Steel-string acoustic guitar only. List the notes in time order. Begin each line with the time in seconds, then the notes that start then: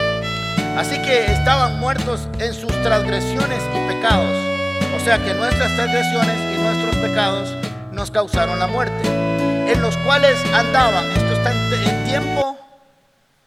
Already playing: A2
0.56 D3 A3 D4 F#4
1.28 G#2
1.98 A2
2.69 B2
3.39 D3 B3 D4 F#4
3.75 D4 F#4
4.10 F#2
4.80 D3 B3 D4 F#4
5.51 E2
6.22 E3 G#3 B3 E4
6.57 B3 E4
6.93 F#2
7.63 G#2
8.34 A2
9.04 E3 A3 C#4 E4
9.39 C#4 E4
9.74 E2
10.45 E3 A3 C#4 E4
11.16 A2
11.86 D3 A3 D4 F#4
12.21 D4 F#4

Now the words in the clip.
Así que estaban muertos en sus transgresiones y pecados. O sea que nuestras transgresiones y nuestros pecados nos causaron la muerte. En los cuales andaban, esto está en, tiempo,